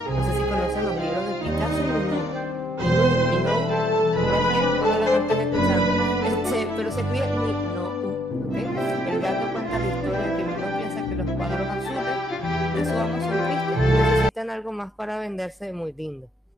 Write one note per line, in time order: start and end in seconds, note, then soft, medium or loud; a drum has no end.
0.00 1.21 G3 soft
0.00 0.30 D#4 medium
0.00 0.41 G4 soft
0.00 0.10 A#4 medium
0.00 0.63 D#5 medium
0.00 0.75 G5 medium
0.07 0.45 C2 medium
0.07 1.46 C3 medium
0.07 0.46 C3 medium
0.07 2.76 G3 medium
0.07 1.41 C4 medium
0.07 1.42 D#4 medium
0.07 0.74 G#4 medium
0.07 0.76 G#4 loud
0.07 0.75 G#5 medium
0.20 1.09 C4 soft
0.32 0.98 D#4 medium
0.42 1.65 G4 medium
0.53 0.86 C5 medium
0.53 0.70 D#5 medium
0.53 0.63 G5 medium
0.64 2.82 D#5 medium
0.76 0.98 G4 medium
0.76 0.86 G4 medium
0.76 0.98 G5 medium
0.76 1.99 G5 medium
0.76 0.99 G5 medium
0.87 1.77 C5 medium
0.98 2.82 D#4 medium
0.98 1.45 F4 medium
0.98 1.43 F4 medium
0.98 1.14 D#5 medium
0.98 1.43 F5 medium
0.98 1.08 G5 medium
1.10 1.32 C4 medium
1.22 4.18 G3 medium
1.33 1.54 C4 medium
1.43 1.82 D#2 medium
1.43 2.82 D#3 medium
1.43 1.88 G3 medium
1.43 4.13 C4 medium
1.43 2.12 D#4 loud
1.43 2.12 D#4 medium
1.43 2.12 D#5 medium
1.43 2.11 D#5 medium
1.55 2.44 C4 medium
1.78 2.21 C5 medium
1.88 2.35 A#3 medium
1.88 2.32 G4 medium
1.88 2.04 C5 medium
1.88 1.97 G5 medium
2.00 3.46 G5 medium
2.11 2.19 D4 medium
2.11 2.22 D4 medium
2.11 2.34 D5 medium
2.11 2.35 D5 medium
2.11 6.01 C6 medium
2.22 3.24 C5 medium
2.34 3.24 C4 medium
2.34 2.55 G4 medium
2.34 2.51 C5 medium
2.34 2.43 G5 medium
2.45 2.67 C4 medium
2.56 3.12 G4 medium
2.68 2.90 C4 medium
2.78 3.18 E1 medium
2.78 4.18 E2 medium
2.78 3.18 E2 medium
2.78 4.13 G3 medium
2.78 3.43 C5 loud
2.78 3.50 C5 loud
2.78 3.43 C6 loud
2.91 3.69 C4 medium
3.02 3.80 E3 medium
3.13 3.35 G4 medium
3.24 4.18 A3 loud
3.24 3.41 C5 medium
3.24 3.58 C5 medium
3.24 3.33 G5 medium
3.36 4.18 G4 medium
3.47 3.55 B4 loud
3.47 3.68 B4 loud
3.47 4.18 G5 medium
3.47 3.55 B5 medium
3.47 3.70 B5 loud
3.69 3.92 C4 medium
3.69 4.18 A4 loud
3.69 4.15 A4 loud
3.69 3.86 C5 medium
3.69 3.78 G5 medium
3.69 4.15 A5 medium
3.69 4.15 A5 loud
3.81 4.03 E3 medium
3.93 4.25 C4 medium
4.04 4.18 E3 medium
4.15 4.54 F1 medium
4.15 5.54 F2 medium
4.15 4.54 F2 medium
4.15 5.38 G#3 medium
4.15 4.61 G#3 medium
4.15 6.91 D4 medium
4.15 4.83 B4 loud
4.15 4.83 B5 loud
4.15 4.84 B5 loud
4.27 5.17 C4 medium
4.37 5.05 D4 medium
4.49 5.54 G#4 medium
4.60 5.24 C4 medium
4.60 4.78 D5 medium
4.60 4.68 G#5 medium
4.72 6.09 D5 medium
4.83 5.06 A4 loud
4.83 4.94 A4 loud
4.83 5.54 G#5 medium
4.83 5.06 A5 loud
4.83 4.92 A5 loud
4.95 5.97 C5 medium
5.06 5.74 D4 medium
5.06 5.17 C5 loud
5.06 5.14 C5 loud
5.06 5.22 D5 medium
5.06 5.14 G#5 medium
5.06 5.14 C6 loud
5.06 5.15 C6 loud
5.18 5.39 C4 medium
5.29 5.54 C3 medium
5.29 5.39 A4 medium
5.29 5.38 A4 loud
5.29 5.37 A5 loud
5.29 5.39 A5 medium
5.41 5.62 C4 medium
5.51 5.91 F#1 loud
5.51 6.92 F#2 medium
5.51 5.91 F#2 loud
5.51 6.89 A3 medium
5.51 5.96 D4 medium
5.51 6.22 B4 loud
5.51 6.20 B4 loud
5.51 6.20 B5 loud
5.63 6.55 C4 medium
5.75 6.43 D4 medium
5.87 6.93 A4 medium
5.98 6.46 B3 medium
5.98 6.14 D5 medium
5.98 6.06 A5 medium
6.10 7.48 D5 medium
6.21 6.44 A4 medium
6.21 6.44 A4 loud
6.21 6.93 A5 medium
6.21 6.45 A5 medium
6.21 6.30 A5 medium
6.33 6.93 C5 medium
6.44 6.91 A3 medium
6.44 7.12 D4 medium
6.44 6.55 F#4 medium
6.44 6.67 F#4 medium
6.44 6.60 D5 medium
6.44 6.53 F#5 medium
6.44 6.52 A5 medium
6.56 6.78 C4 soft
6.66 6.93 F#3 soft
6.66 6.90 E4 medium
6.66 6.76 E4 medium
6.66 6.91 E5 medium
6.79 6.93 C4 soft
6.91 7.30 G1 medium
6.91 7.30 G2 medium
6.91 8.32 G2 medium
6.91 8.05 B3 medium
6.91 7.34 B3 medium
6.91 8.05 D4 medium
6.91 7.33 D4 medium
6.91 8.05 D5 medium
7.02 7.93 B3 soft
7.14 7.82 D4 medium
7.26 9.20 G4 medium
7.36 7.60 G3 medium
7.36 7.71 B4 medium
7.36 7.52 D5 medium
7.36 7.45 B5 medium
7.49 8.32 D5 medium
7.61 7.72 A3 medium
7.61 11.51 G5 soft
7.72 8.32 B4 medium
7.84 8.07 B3 medium
7.84 8.32 D4 soft
7.84 8.00 D5 soft
7.84 7.93 B5 soft
7.95 8.18 B3 soft
8.07 8.32 D3 soft
8.07 8.19 D4 medium
8.19 8.32 B3 soft
8.30 8.69 C2 medium
8.30 9.69 C3 medium
8.30 tam-tam medium
8.53 9.69 C4 medium
8.53 8.58 C4 medium
8.53 8.64 E4 medium
8.53 8.64 E5 medium
8.53 8.58 E5 medium
8.64 8.69 D4 medium
8.64 8.77 F4 medium
8.64 8.69 F5 medium
8.64 8.77 F5 medium
8.74 10.11 G3 medium
8.74 8.92 G3 medium
8.74 9.09 E4 medium
8.74 9.11 G4 medium
8.74 8.85 C5 medium
8.74 8.94 C5 medium
8.74 8.93 E5 medium
8.74 8.85 E5 medium
8.74 9.09 G5 medium
8.74 9.12 G5 medium
8.78 8.94 G3 medium
8.78 8.95 E4 medium
8.99 9.43 E4 medium
9.08 9.22 F4 medium
9.08 9.13 A5 medium
9.08 9.20 A5 medium
9.12 9.17 A4 medium
9.21 9.38 G3 medium
9.21 9.40 G3 medium
9.21 9.55 E4 medium
9.21 9.40 E4 medium
9.21 10.57 G4 medium
9.21 9.56 G4 medium
9.21 9.31 C5 medium
9.21 9.40 C5 medium
9.21 9.37 E5 medium
9.21 9.31 E5 medium
9.21 9.55 G5 medium
9.44 9.69 E4 medium
9.55 9.67 C4 medium
9.55 9.68 E4 medium
9.55 9.60 E5 medium
9.55 9.69 E5 medium
9.67 10.05 B1 medium
9.67 11.06 B2 medium
9.67 10.01 D4 medium
9.67 10.01 F4 medium
9.67 10.02 F5 medium
9.67 10.01 F5 medium
9.89 11.06 F3 soft
10.01 10.13 B3 medium
10.01 10.07 D4 medium
10.01 10.08 D5 medium
10.01 10.14 D5 medium
10.12 11.25 G3 medium
10.12 10.30 G3 medium
10.12 10.47 C4 medium
10.12 10.30 D4 medium
10.12 10.47 E4 medium
10.12 10.21 D5 medium
10.12 10.30 D5 medium
10.12 10.47 E5 medium
10.12 10.48 E5 medium
10.12 10.21 G5 medium
10.12 10.29 G5 medium
10.36 10.80 D4 medium
10.47 10.52 D4 medium
10.47 10.59 F4 medium
10.47 10.58 F5 medium
10.47 10.54 F5 medium
10.57 10.76 G3 medium
10.57 11.04 D4 medium
10.57 10.75 D4 medium
10.57 11.04 G4 medium
10.57 10.65 D5 medium
10.57 10.73 D5 medium
10.57 10.66 G5 medium
10.57 11.04 G5 medium
10.57 10.76 G5 medium
10.57 11.05 G5 medium
10.81 11.06 D4 medium
11.04 11.42 C2 medium
11.04 12.43 C3 medium
11.26 12.63 G3 soft
11.26 11.31 C4 medium
11.26 11.32 E4 medium
11.26 11.31 E5 medium
11.26 11.38 E5 medium
11.38 11.43 D4 medium
11.38 11.44 F4 medium
11.38 11.44 F5 medium
11.38 11.51 F5 medium
11.48 11.66 G3 medium
11.48 12.86 C4 medium
11.48 11.67 E4 medium
11.48 11.84 E4 medium
11.48 11.84 G4 medium
11.48 11.58 E5 medium
11.48 11.67 E5 medium
11.48 11.64 G5 medium
11.48 11.84 G5 medium
11.48 11.57 G5 medium
11.48 11.84 G5 medium
11.72 12.18 E4 medium
11.84 11.89 F4 medium
11.84 11.97 A4 medium
11.84 11.89 A5 medium
11.84 11.90 A5 medium
11.94 12.10 G3 medium
11.94 12.12 G3 medium
11.94 12.29 E4 medium
11.94 12.11 E4 medium
11.94 13.31 G4 medium
11.94 12.30 G4 medium
11.94 12.03 E5 medium
11.94 12.13 E5 medium
11.94 12.29 G5 medium
11.94 12.11 G5 medium
11.94 12.03 G5 medium
11.94 12.29 G5 medium
12.19 13.08 E4 medium
12.30 12.41 D4 medium
12.30 12.35 F4 medium
12.30 12.41 F5 medium
12.30 12.36 F5 medium
12.41 12.79 E2 medium
12.41 13.79 E3 medium
12.41 12.75 E4 loud
12.41 12.75 G4 loud
12.41 12.74 G5 medium
12.41 12.76 G5 medium
12.64 13.99 G3 medium
12.74 12.86 B3 medium
12.74 12.87 D4 medium
12.74 12.79 D5 medium
12.74 12.86 D5 medium
12.85 13.01 G3 medium
12.85 13.04 G3 medium
12.85 13.21 C4 medium
12.85 14.21 C4 medium
12.85 13.04 C4 medium
12.85 13.21 E4 medium
12.85 12.95 C5 medium
12.85 13.04 C5 medium
12.85 13.20 E5 medium
12.85 13.23 E5 medium
12.85 13.01 G5 medium
12.85 12.95 G5 medium
13.09 13.53 E4 medium
13.20 13.24 D4 medium
13.20 13.33 F4 medium
13.20 13.31 F5 medium
13.20 13.32 F5 medium
13.30 13.46 G3 medium
13.30 13.47 G3 medium
13.30 13.47 C4 medium
13.30 13.76 E4 loud
13.30 13.39 G4 loud
13.30 14.29 G4 medium
13.30 13.48 C5 medium
13.30 13.41 C5 medium
13.30 13.47 G5 medium
13.30 13.76 G5 medium
13.30 13.77 G5 medium
13.30 13.41 G5 medium
13.38 13.45 F4 medium
13.46 13.77 G4 loud
13.76 14.15 C2 loud
13.76 14.29 C3 medium
13.76 14.29 G3 medium
13.76 14.29 E4 medium
13.76 14.29 F4 loud
13.76 14.29 A4 loud
13.76 14.29 E5 medium
13.76 14.29 G5 medium
13.76 14.29 A5 loud
14.00 14.29 G3 medium
14.22 14.29 C4 medium
14.22 14.29 E5 medium
14.22 14.29 G5 medium